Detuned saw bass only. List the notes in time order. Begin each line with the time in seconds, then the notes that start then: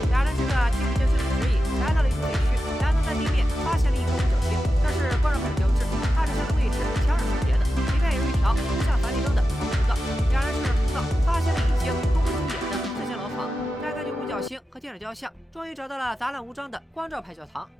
0.26 C2
0.73 C2
1.07 C2
1.19 C2
1.65 C2
2.11 D2
2.57 D2
2.92 D2
3.03 D2
3.49 D2
3.96 E2
4.42 E2
4.76 E2
4.88 E2
5.34 D2
5.80 G1
6.26 G1
6.61 G1
6.73 G1
7.19 G1
7.65 C2
8.11 C2
8.46 C2
8.57 C2
9.03 C2
9.49 D2
9.96 D2
10.30 D2
10.42 D2
10.88 D2
11.34 E2
11.80 E2
12.15 E2
12.26 D2